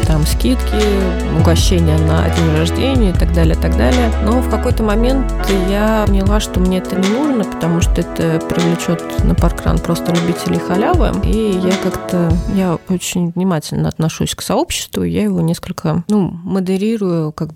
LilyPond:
<<
  \new Staff \with { instrumentName = "Supersaw synth" } { \time 4/4 \key fis \minor \tempo 4 = 154 <b fis' a' cis'' e''>4.~ <b fis' a' cis'' e''>16 <b fis' a' cis'' fis''>8. <b fis' a' cis'' e''>4 <b e' gis' d'' fis''>8 | <b e' gis' d'' e''>4.~ <b e' gis' d'' e''>16 <b e' gis' d'' fis''>8. <b e' gis' d'' e''>4 <b e' gis' d'' fis''>8 | <b e' gis' cis'' e''>4.~ <b e' gis' cis'' e''>16 <b e' gis' cis'' fis''>8. <b e' gis' cis'' e''>4 <b e' gis' cis'' fis''>8 | <a e' fis' cis'' e''>4.~ <a e' fis' cis'' e''>16 <a e' fis' cis'' fis''>8. r16 <a e' fis' cis'' e''>4~ <a e' fis' cis'' e''>16 |
<b fis' a' cis'' e''>4.~ <b fis' a' cis'' e''>16 <b fis' a' cis'' fis''>8. <b fis' a' cis'' e''>4 <b e' gis' d'' fis''>8 | <b e' gis' d'' e''>4.~ <b e' gis' d'' e''>16 <b e' gis' d'' fis''>8. <b e' gis' d'' e''>4 <b e' gis' d'' fis''>8 | <b e' gis' cis'' e''>4.~ <b e' gis' cis'' e''>16 <b e' gis' cis'' fis''>8. <b e' gis' cis'' e''>4 <b e' gis' cis'' fis''>8 | <a e' fis' cis'' e''>4.~ <a e' fis' cis'' e''>16 <a e' fis' cis'' fis''>8. <a e' fis' cis'' e''>4 <a e' fis' cis'' e''>8 |
r1 | }
  \new Staff \with { instrumentName = "808-style bass" } { \clef bass \time 4/4 \key fis \minor b,,2.~ b,,8 e,8~ | e,2.~ e,8 r8 | cis,1 | fis,,1 |
r1 | r1 | r1 | r2. r8 fis,,8 |
r1 | }
  \new DrumStaff \with { instrumentName = "Drums" } \drummode { \time 4/4 <cymc hh bd>8 hh16 bd16 hh8 hh8 <hc hh>8 hh8 hh8 hh8 | <hh bd>8 hh8 hh8 hh8 <hc hh>8 hh8 hh8 <hh bd>8 | <hh bd>8 hh16 bd16 hh8 hh8 <hc hh>8 hh8 hh8 hh8 | <hh bd>8 hh8 hh8 hh8 <hc hh>8 hh8 hh8 <hh bd>8 |
<hh bd>8 hh16 bd16 hh8 hh8 <hc hh>8 hh8 hh8 hh8 | <hh bd>8 hh8 hh8 hh8 <hc hh>8 hh8 hh8 <hh bd>8 | <hh bd>8 hh16 bd16 hh8 hh8 <hc hh>8 hh8 hh8 hh8 | <hh bd>8 hh16 bd16 hh8 hh8 <hc hh>8 hh8 hh8 <cymc bd>8 |
r4 r4 r4 r4 | }
>>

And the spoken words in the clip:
там скидки, угощения на день рождения и так далее, так далее. Но в каком какой-то момент я поняла, что мне это не нужно, потому что это привлечет на паркран просто любителей халявы. И я как-то, я очень внимательно отношусь к сообществу, я его несколько, ну, модерирую как